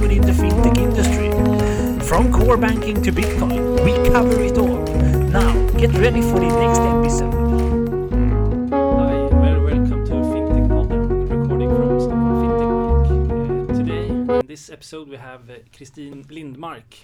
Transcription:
Already playing: G#1
0.18 D#2 B3
0.38 G#3 D#4
0.56 G#1 A#3 B3
0.75 B3 G#4
0.90 A#3
0.95 D#2 G#3 B3
1.18 G#4
1.38 G#1 B3
1.58 G#4
1.77 D#2 B3
1.97 B1 G#4
2.16 A#1 B3
2.35 G#1 F#4
2.55 G#1 B3
2.76 G#4
2.96 D#2 B3
3.15 B3 G#4
3.36 G#1 B3
3.55 G#4
3.76 D#2 B3
3.95 G#4
4.15 G#1 B3
4.35 G#4
4.55 D#2 B3
4.74 D#3 G#4
4.94 C#2 B3
5.13 F#4
5.34 F#1 A#3
5.54 F#4
5.74 C#2 A#3
5.94 A#3 F#4
6.13 F#1 A#3
6.34 F#4
6.53 C#2 A#3
6.72 F#4
6.92 F#1 A#3
7.12 F#4
7.32 C#2 A#3
7.52 F#4
7.71 F#1 A#3
7.92 F#4
8.11 G#1 B3
8.31 G#4
8.51 D#2 B3
8.72 C#4 G#4
8.91 G#1 B3
9.12 G#4
9.31 D#2 B3 C#4
9.52 G#4
9.71 G#1 B3
9.91 G#4
10.10 D#2 B3 D#4
10.30 G#4
10.50 G#1 B3
10.69 D#4 F#4
10.90 F#1 A#3
11.10 F#4
11.30 C#2 A#3
11.49 B3 F#4
11.70 F#1 A#3
11.90 F#4
12.09 C#2 A#3
12.30 F#4
12.49 F#1 A#3
12.70 F#4
12.89 C#2 A#3
13.10 F#4
13.29 F#1 A#3
13.49 F#4
13.69 G#1 B3
13.89 G#4
14.09 D#2 B3
14.28 B3 G#4

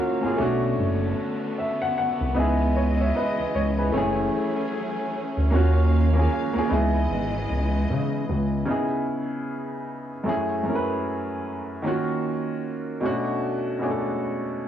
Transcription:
Already playing: D#3 F#3 A#3 C#4 F4 F#4 F5
0.21 B1 A#3 C#4 F4
0.26 G#4
0.36 B1 D3 A3 B3 C#4 D4
0.42 F#4
0.78 F#1
1.58 E5
1.81 F#5
1.98 F#5
2.21 C2
2.34 C#2 C#3 E3 G#3 B3 D#4 E4 D#5
2.39 G#4
2.76 C#5
3.00 C#5 E5
3.16 B4 D#5
3.39 C#2
3.55 C#2 C#5
3.79 G#4 B4
3.92 F#1 F#3 A3 C#4 E4 G#4
3.98 G#4
5.37 D2
5.50 D#2 D#3 F#3 A#3 C#4 F4 F5
5.55 F#4
6.13 A#3 C#4 F4
6.19 G#4
6.53 C#2 A#3 C#4 F4
6.58 G#4
6.69 C#2 C#3 E3 G#3 B3 D#4 E4 D#5
6.74 G#4
7.11 G#1
7.50 C#2
7.90 C#3
8.29 C#2
8.66 C#3 B3 D#4
8.70 E4 G#4
10.24 F#2 A3 C#4 E4
10.29 G#4
10.63 F#2 A3 C#4 E4
10.69 A#4
10.75 B4
11.82 D#3 A#3 C#4 F4
11.87 F#4
13.00 B2 A3 C#4 D4
13.05 F#4
13.79 B2 A3 C#4 D4
13.84 G#4
13.91 A4

